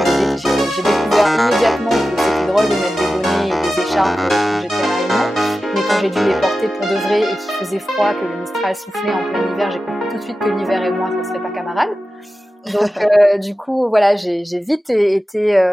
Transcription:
X:1
M:4/4
L:1/16
Q:1/4=113
K:Ebdor
V:1 name="Supersaw synth"
f z2 e d2 d z e z2 d z2 B z | d z2 e f2 e z d z2 e2 z3 | a z2 e c2 c z e z2 c2 z3 | e z2 f a2 f z e z2 c2 z3 |
B z2 A A2 B z A z2 B z2 A z | G12 z4 | z16 |]
V:2 name="Grand piano"
z6 [A,DFAd]2 z3 [DEGBd]3 [DEGBe]2 | [EFGB]3 z [EFGB]6- [EFGB] z [EFGB]4 | z4 [CEAB]2 [CEAB]3 z [CEAB]3 z [CEAB]2 | [CEFA]3 z [CEFA]6- [CEFA] z [CEFB]4 |
z4 [A,DFA]2 [A,DFB]3 z [A,DFA]3 z [A,DFA]2 | [B,EGf]16- | [B,EGf]16 |]
V:3 name="Baritone saxophone" clef=bass
D,,3 D,,2 z E,,2 E,, E, B,, E,, E,, z D,,2 | E,,3 D,,2 z E,,2 F,,2 E,,2 z E,, F,, G,, | A,,3 A,,2 z B,,2 A,,2 z2 A, z A,, E,, | z16 |
z16 | z16 | z16 |]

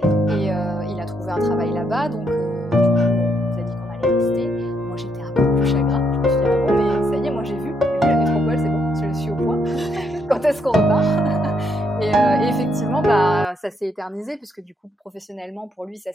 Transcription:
X:1
M:6/8
L:1/16
Q:3/8=45
K:Abmix
V:1 name="Felt piano"
c6 A4 B2 | =d6 c6 | B4 c B A4- A d | f12 |
e6 a4 A2 |]
V:2 name="Felt piano" clef=bass
[A,,,A,,]6 B,6 | [B,,,B,,]6 [B,F]6 | [D,,D,]6 [A,F]6 | [E,,E,]6 [B,F]6 |
[A,,,A,,]6 [B,C]6 |]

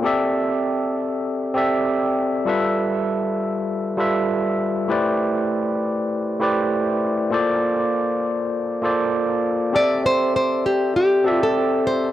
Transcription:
X:1
M:4/4
L:1/16
Q:"Swing 16ths" 1/4=99
K:C
V:1 name="Nylon-string guitar"
z16 | z16 | z16 | z16 |
d2 c2 c2 G2 G3 A3 c2 |]
V:2 name="Tine electric piano"
[CGAde]8- [CGAde]2 [CGAde]6 | [G,FABe]8- [G,FABe]2 [G,FABe]6 | [A,EGBcd]8- [A,EGBcd]2 [A,EGBcd]6 | [_B,FAcd]8- [B,FAcd]2 [B,FAcd]6 |
[CGAde]8- [CGAde]2 [CGAde]6 |]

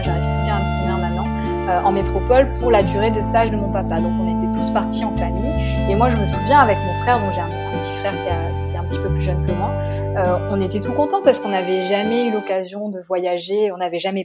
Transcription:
X:1
M:4/4
L:1/16
Q:"Swing 16ths" 1/4=76
K:Gmix
V:1 name="Violin"
f6 d8 z2 | z8 z2 e e4 g | a6 g8 z2 | z8 z2 g6 |]
V:2 name="Steel-string acoustic guitar"
[D,A,DFA]4 [A,DFA]3 [DFA]2 [DFA]4 [DFA] [A,,E,A,CEA]2- | [A,,E,A,CEA]4 [A,CEA]3 [A,CEA]2 [A,CEA]4 [A,CEA]3 | [G,DGB]4 [G,DGB]3 [DGB]2 [DGB]4 [DGB]3 | [G,DGB]4 [G,DGB]3 [DGB]2 [DGB]4 [DGB]3 |]
V:3 name="Fingered electric bass" clef=bass
D,,8- D,,2 B,,,4 A,,,2 | A,,,8- A,,,2 B,,,2 C,,2 D,,2 | G,,,8- G,,,2 F,,,4 D,,2 | G,,,8 z8 |]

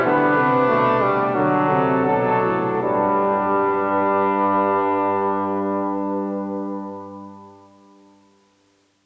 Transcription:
X:1
M:4/4
L:1/8
Q:1/4=77
K:G
V:1 name="Cornet"
B3 z A4 | B8- | B8 |]
V:2 name="Trumpet"
D4- D z D2 | D8- | D8 |]
V:3 name="Trombone" clef=bass
B, z A, G, F,2 F,2 | G,8- | G,8 |]
V:4 name="Bass trombone" clef=bass
D, C, B,, z D, C, B,, A,, | G,,8- | G,,8 |]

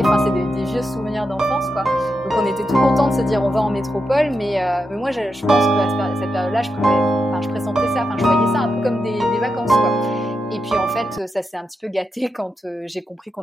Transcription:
X:1
M:12/8
L:1/8
Q:3/8=44
K:Cm
V:1 name="Grand piano"
[ec'e']3 [dd'] [cc'] [Bb] [cgc']4- [cgc'] z | [dad']3 [cac']2 [dd'] [ebe']2 [Bb] [cac']2 [dd'] |]
V:2 name="Grand piano"
[C,,G,CE]6 [C,,G,CE]6 | [A,,A,CE]3 [A,,A,CE]3 [B,,G,B,E]3 [B,,A,B,D]3 |]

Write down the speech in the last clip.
Enfin, c'est des, vieux souvenirs d'enfance, quoi. Donc, on était tout contents de se dire on va en métropole. Mais, euh, mais moi, je, pense qu'à cette période-là, je, enfin, je pressentais ça, enfin, je voyais ça un peu comme des, des vacances, quoi. Et puis en fait, ça s'est un petit peu gâté quand euh, j'ai compris qu'on